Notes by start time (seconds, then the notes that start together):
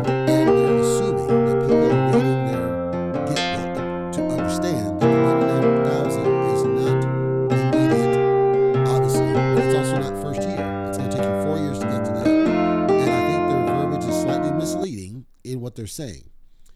0.04 C3 C4
0.27 D#4
0.46 A#3 G4
0.67 C3 A#3
1.28 C3 A#3
1.69 A#3 D#4
1.90 C3 C4
2.13 C4
2.53 F2
2.93 F3
3.14 F2 D3
3.36 F3
3.57 F3
3.77 F2 F3
4.18 D#4
4.38 F2
5.01 C3 E3 A#3 C4 E4
5.41 C4
5.62 C3 A#3
6.05 C4
6.24 C3 G4
6.64 C4
6.86 C3
7.50 C3 C4
7.73 D#4
7.90 A#3 G4
8.12 C3
8.54 C4
8.74 C3
9.14 D#4
9.35 C3 C4
9.57 C4
9.96 G2
10.37 G3
10.57 G2 G3
10.99 G3
11.18 G2 G3
11.81 A2
12.21 G2
12.25 D#4
12.45 F2 F3 A3 D#4 F4
12.89 G4
13.07 F2 F4
13.67 F2
14.08 D#4
14.28 F2